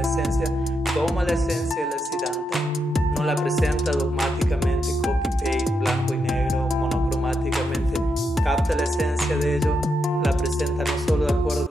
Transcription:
<<
  \new Staff \with { instrumentName = "Tine electric piano" } { \time 4/4 \key d \minor \tempo 4 = 144 <c e' g''>2. e'4 | a''4 f'4 d4 a''4 | f'2. f'4 | g''4 e'4 c4 g''4 |
e'2. e'4 | a''4 f'4 d4 a''4 | f'2. f'4 | }
  \new Staff \with { instrumentName = "808-style bass" } { \clef bass \time 4/4 \key d \minor c,8 c,4. e,8 c,8 c,8 c16 c,16 | r2. d,8 d8~ | d8 d,2 d,8 d,4 | c,8 c,4 g,4 c16 g,16 c,8 c,8~ |
c,8 c,4. e,8 c,8 c,8 c16 c,16 | d,8 d,4 d,4. d,8 d8~ | d8 d,2 d,8 d,4 | }
  \new DrumStaff \with { instrumentName = "Drums" } \drummode { \time 4/4 hh8 <hh bd>8 hh8 hh8 <hc hh>8 <hh bd>8 <hh bd>8 hho8 | \tuplet 3/2 { hh16 r16 r16 hh16 hh16 hh16 hh16 hh16 hh16 hh16 r16 r16 } <hc hh>8 hh8 <hh bd>8 hh8 | \tuplet 3/2 { hh16 r16 r16 <hh bd>16 hh16 hh16 hh16 hh16 hh16 hh16 r16 r16 } <hc hh>8 <hh bd>8 <hh bd>8 hho8 | \tuplet 3/2 { <hh bd>16 r16 r16 <hh bd>16 hh16 hh16 hh16 hh16 hh16 hh16 r16 r16 } <hc hh>8 hh8 <hh bd>8 hh8 |
hh8 <hh bd>8 hh8 hh8 <hc hh>8 <hh bd>8 <hh bd>8 hho8 | \tuplet 3/2 { <hh bd>16 r16 r16 <hh bd>16 hh16 hh16 hh16 hh16 hh16 hh16 r16 r16 } <hc hh>8 hh8 <hh bd>8 hh8 | \tuplet 3/2 { hh16 r16 r16 <hh bd>16 hh16 hh16 hh16 hh16 hh16 hh16 r16 r16 } <hc hh>8 <hh bd>8 <hh bd>8 hho8 | }
>>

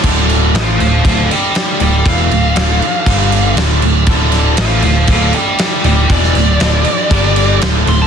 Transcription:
<<
  \new Staff \with { instrumentName = "Lead electric guitar" } { \time 4/4 \key d \minor \tempo 4 = 119 r4 <c'' f''>8 <c'' f''>8 <c'' f''>8 <d'' g''>8 <d'' g''>8 <d'' g''>8 | f''2. r4 | r4 <c'' f''>8 <c'' f''>8 <c'' f''>8 <d'' g''>8 <d'' g''>8 <d'' g''>8 | d''2. r8 c'''16 a''16 | }
  \new Staff \with { instrumentName = "Tonewheel organ" } { \time 4/4 \key d \minor << { <d' f''>1~ | <d' f''>2 g4 e''4~ | e''1~ | e''2 <g a'>4 e''4 | } \\ { a'1~ | a'2 d'2~ | d'2. g'4~ | g'2 r2 | } >> }
  \new Staff \with { instrumentName = "Distorted electric guitar" } { \clef bass \time 4/4 \key d \minor <d, a, d>4 <a, e a>8 <d, a,>8 <d, a, d>8 r4 <d, a,>8 | <e, b, e>8 <d, a,>8 <d, a, d>8 r8 <g, d g>4 <d, a, d>8 <d, a,>8 | <d, a, d>4 <a, e a>8 <d, a,>8 <d, a, d>8 r4 <d, a,>8 | <e, b, e>8 <d, a,>8 <d, a, d>8 r8 <g, d g>4 <d, a, d>8 <d, a,>8 | }
  \new Staff \with { instrumentName = "Overdriven electric guitar" } { \clef bass \time 4/4 \key d \minor <d, a, d>4 <a, e a>8 <d, a,>8 <d, a, d>8 r4 <d, a,>8 | <e, b, e>8 <d, a,>8 <d, a, d>8 r8 <g, d g>4 <d, a, d>8 <d, a,>8 | <d, a, d>4 <a, e a>8 <d, a,>8 <d, a, d>8 r4 <d, a,>8 | <e, b, e>8 <d, a,>8 <d, a, d>8 r8 <g, d g>4 <d, a, d>8 <d, a,>8 | }
  \new Staff \with { instrumentName = "Picked electric bass" } { \clef bass \time 4/4 \key d \minor d,,4 a,,8 d,,8 d,,8 r4 d,,8 | e,,8 d,,8 d,,8 r8 g,,4 d,,8 d,,8 | d,,4 a,,8 d,,8 d,,8 r4 d,,8 | e,,8 d,,8 d,,8 r8 g,,4 d,,8 d,,8 | }
  \new DrumStaff \with { instrumentName = "Drums" } \drummode { \time 4/4 <cymc bd>8 cymc8 <cymc sn>8 cymc8 <cymc bd>8 cymc8 <cymc sn>8 cymc8 | <cymc bd>8 cymc8 <cymc sn>8 cymc8 <cymc bd>8 cymc8 <cymc sn>8 cymc8 | <cymc bd>8 <cymc sn>8 <cymc sn>8 cymc8 <cymc bd>8 cymc8 <cymc sn>8 cymc8 | <cymc bd>16 sn16 <cymc sn>8 <cymc sn>8 cymc8 <cymc bd>8 cymc8 <cymc sn>8 cymc8 | }
>>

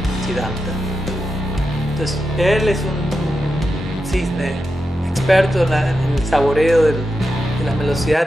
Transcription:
<<
  \new Staff \with { instrumentName = "Distorted electric guitar" } { \clef bass \time 4/4 \key b \minor \tempo 4 = 59 b,,4. d,2 fis,8 | eis,4 c,4 a,4 b,,4 | }
  \new Staff \with { instrumentName = "Distorted electric guitar" } { \clef bass \time 4/4 \key b \minor b,,4. d,2 fis,8 | eis,4 c,4 a,4 b,,4 | }
  \new Staff \with { instrumentName = "Fingered electric bass" } { \clef bass \time 4/4 \key b \minor b,,,4. d,,2 fis,,8 | eis,,4 c,,4 a,,4 b,,,4 | }
  \new DrumStaff \with { instrumentName = "Drums" } \drummode { \time 4/4 <cymc bd>8 cymr16 sn16 <cymr sn>8 <bd cymr>8 cymr8 cymr8 <cymr sn>8 <bd cymr>8 | <bd cymr>8 cymr8 <cymr sn>8 cymr8 <bd cymr>8 cymr8 sn8 toml16 tomfh16 | }
>>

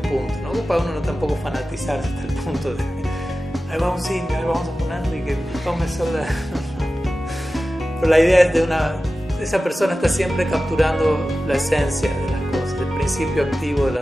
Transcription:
<<
  \new Staff \with { instrumentName = "Analog synth pad" } { \time 4/4 \key fis \mixolydian \tempo 4 = 120 << { r1 | r1 | r1 | r1 |
r1 | cis'''1 | dis'''1 | } \\ { r1 | r1 | r1 | r1 |
r1 | <ais' cis'' fis''>1~ | <ais' cis'' fis''>1 | } >> }
  \new Staff \with { instrumentName = "Clean electric guitar" } { \time 4/4 \key fis \mixolydian gis'8 gis'2. r8 | r4. gis'8 fis'2 | fis'8 ais'2. r8 | r4. gis'8 fis'4 e'8 fis'8~ |
fis'2. r4 | r8 ais'8 ais'8. cis''16 cis''4 ais'4 | ais'8. gis'16 fis'8. ais'8 ais'8 gis'16 fis'8. r16 | }
  \new Staff \with { instrumentName = "Clean electric guitar" } { \time 4/4 \key fis \mixolydian <dis' ais'>8 <bis gis'>8 <bis fis'>8 <cis' ais'>8 <bis fis'>8 <bis gis'>8 <dis' ais'>8 <dis' bis'>8 | <ais fis'>8 <b gis'>4 <cis' ais'>4 <e' cis''>4 <dis' b'>8 | <dis' ais'>8 <b gis'>8 <ais fis'>8 <cis' ais'>8 <ais fis'>8 <b gis'>8 <dis' ais'>8 <e' b'>8 | <b fis'>8 <b gis'>4 <cis' ais'>4 <e' cis''>4 <dis' b'>8 |
<dis' ais'>8 <bis gis'>8 <bis fis'>8 <cis' ais'>8 <bis fis'>8 <bis gis'>8 <dis' ais'>8 <dis' bis'>8 | <ais fis'>8 <b gis'>4 <cis' ais'>4 <e' cis''>4 <dis' b'>8 | <cis' ais'>8 <b gis'>8 <ais fis'>8 <cis' ais'>8 <ais fis'>8 <b gis'>8 <cis' ais'>8 <e' cis''>8 | }
  \new Staff \with { instrumentName = "Steel-string acoustic guitar" } { \time 4/4 \key fis \mixolydian <gis, dis fis bis dis'>4 <dis fis bis dis'>4 <gis, dis fis bis dis'>4 <dis fis bis dis'>8 <fis bis dis'>8 | <fis ais cis' gis'>8 <ais cis' gis'>8 <fis ais cis' gis'>4 <fis ais cis' gis'>4 <fis ais cis' gis'>8 <ais dis' fis'>8 | <b, fis ais dis' fis'>4 <fis ais dis' fis'>4 <b, fis ais dis' fis'>4 <fis ais dis' fis'>8 <gis b e'>8 | <cis gis b e'>8 <gis b e'>8 <cis gis b e'>4 <cis gis b e'>4 <cis gis b e'>8 <gis b e'>8 |
<gis, dis fis bis dis'>4 <dis fis bis dis'>4 <gis, dis fis bis dis'>4 <dis fis bis dis'>8 <fis bis dis'>8 | <fis, cis fis ais cis' fis'>4 <fis ais cis' fis'>4 <fis, cis fis ais cis' fis'>8 <fis ais cis' fis'>4 <fis ais cis' fis'>8 | <fis, cis fis ais cis' fis'>8 <fis ais cis' fis'>8 <fis ais cis' fis'>4 <fis, cis fis ais cis' fis'>8 <fis ais cis' fis'>4 <fis ais cis' fis'>8 | }
  \new Staff \with { instrumentName = "Fingered electric bass" } { \clef bass \time 4/4 \key fis \mixolydian gis,,8 gis,,8 gis,,8 gis,,8 gis,,8 gis,,8 gis,,8 gis,,8 | fis,,8 fis,,8 fis,,8 fis,,8 fis,,8 fis,,8 fis,,8 b,,8~ | b,,8 b,,8 b,,8 b,,8 b,,8 b,,8 b,,8 cis,8~ | cis,8 cis,8 cis,8 cis,8 cis,8 cis,8 cis,8 cis,8 |
gis,,8 gis,,8 gis,,8 gis,,8 gis,,8 gis,,8 r4 | fis,,8 fis,,8 fis,,8 fis,,8 fis,,8 fis,,8 fis,,8 fis,,8 | fis,,8 fis,,8 fis,,8 fis,,8 fis,,8 fis,,8 fis,,8 fis,,8 | }
  \new DrumStaff \with { instrumentName = "Drums" } \drummode { \time 4/4 <hh bd>8 <hh bd>8 <hh sn>8 <hh bd>8 <hh bd>8 <hh bd>8 <hh sn>8 hho8 | <hh bd>8 <hh bd>8 <hh sn>8 <hh bd>8 <hh bd>8 hh8 <hh sn>8 <hh bd>8 | hh8 <hh bd>8 <hh sn>8 <hh bd>8 <hh bd>8 <hh bd sn>8 <hh sn>8 <hh bd>8 | hh8 <hh bd>8 <hh sn>8 <hh bd>8 <hh bd>8 <hh sn>8 <hh sn>8 hh8 |
<hh bd>8 <hh bd>8 <hh sn>8 <hh bd>8 <hh bd>8 <hh bd sn>8 r4 | <cymc bd>8 cymr8 <cymr sn>8 <bd cymr>8 cymr8 <cymr sn>8 <cymr sn>8 <hho bd cymr>8 | <hhp bd cymr>8 <bd cymr>8 <cymr sn>8 cymr8 <bd cymr>8 cymr8 <cymr sn>8 <hho bd cymr>8 | }
>>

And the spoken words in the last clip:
punto, ¿no? para uno no tampoco fanatizarse hasta el punto de, ahí va un cisne, ahí vamos a ponerle que tome sola. Pero la idea es de una, esa persona está siempre capturando la esencia de las cosas, el principio activo de la